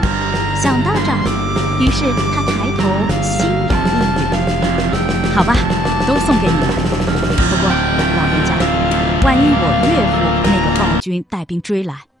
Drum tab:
CC |x-----------------------|------------------------|------------------------|------------------------|
RD |------------------------|------------------------|------------------------|------------------------|
HH |--------x-------x-------|x-------x-------x-------|------------------------|------------------------|
SD |o---o---o---o---o---o---|o---o---o---o---o---o---|o-o-o-o-o-o-o-o-o-o-o-o-|o-o-o-o-o-o-o-oooooooooo|
BD |o-----------------------|o-----------------------|o-----------------------|o-----------------------|

CC |x-----------------------|------------------------|
RD |--------x-------x---x---|x-------x-------x---x---|
HH |------------------------|------------------------|
SD |--------o-------o-------|--------o-------o-------|
BD |o-----------------------|o-----------------------|